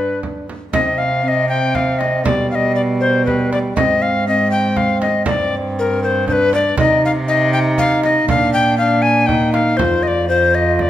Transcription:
Already playing: G2 D4 B4
0.23 frame drum
0.50 frame drum
0.73 C3 C4 D#5, frame drum
0.98 F5
1.24 C4 F5
1.28 D#5
1.49 G5
1.75 F5, frame drum
1.99 D#5, frame drum
2.25 B2 G3 D5, frame drum
2.51 F5
2.55 D#5
2.75 D5
3.01 C5
3.26 G3 B4, frame drum
3.52 D5, frame drum
3.76 G#2 C4 D#5, frame drum
4.02 F5
4.28 C4 D#5
4.51 G5
4.76 F5, frame drum
5.02 D#5, frame drum
5.26 G2 C4 D5, frame drum
5.79 A#4
6.04 C5
6.28 D4 C5, frame drum
6.32 B4
6.53 D5, frame drum
6.78 C3 D#4 D#5, frame drum
7.05 F5
7.28 D#4 D#5
7.53 G5
7.78 F5, frame drum
8.04 D#5, frame drum
8.28 A#2 D4 F5, frame drum
8.53 G5
8.78 D4 F5
9.02 G#5
9.27 D#4 G5, frame drum
9.53 F5, frame drum
9.77 F2 F4 C5, frame drum
10.03 D#5
10.08 D5
10.29 F4 C5
10.55 D#5
10.79 D5, frame drum

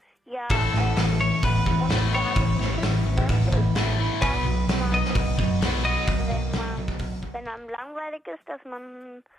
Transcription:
0.50 A1 A2 E3 A3 A4, kick, open hi-hat
0.73 A1 A2 E3, snare
0.96 A1 A2 E3, snare, open hi-hat
1.21 A2 E3 C#4 C#5
1.43 A1 A2 E3 B3 B4, kick, open hi-hat
1.66 E2 A2 E3 E4, kick
1.89 A1 A2 E3 A3 C#4, snare, open hi-hat
2.12 A2 E3 A3 E4 C#5
2.36 A1 A2 E3, kick, open hi-hat
2.59 A1 A2 E3, snare
2.82 A1 A2 E3, snare, open hi-hat
3.05 A1 A2 E3 C#4
3.18 kick
3.29 A1 A2 E3 B3, kick, open hi-hat
3.52 A1 A2 E3 E4, kick
3.75 A1 A2 E3 A3 C#4, snare, open hi-hat
3.99 A2 E3 A3 E4
4.21 B1 B2 F#3 B3 B4, kick, open hi-hat
4.45 B1 B2 F#3
4.68 B1 B2 F#3, snare, open hi-hat
4.91 B2 F#3 D#4 D#5
5.05 snare
5.14 B1 B2 F#3 B3, kick, open hi-hat
5.37 F#2 B2 F#3 F#4, kick
5.61 B1 B2 F#3 B3 D#4, snare, open hi-hat
5.84 B2 F#3 B3 F#4 D#5
6.07 B1 B2 F#3, kick, open hi-hat
6.31 B1 B2 F#3
6.53 B1 B2 F#3, snare, open hi-hat
6.77 B1 B2 F#3 D#4
6.88 kick, snare
6.99 B1 B2 F#3 B3, kick, open hi-hat
7.22 B1 B2 F#3 F#4, kick
7.45 B1 B2 F#3 B3 D#4, kick
7.57 kick
7.69 B2 F#3 B3 F#4, kick
7.81 snare

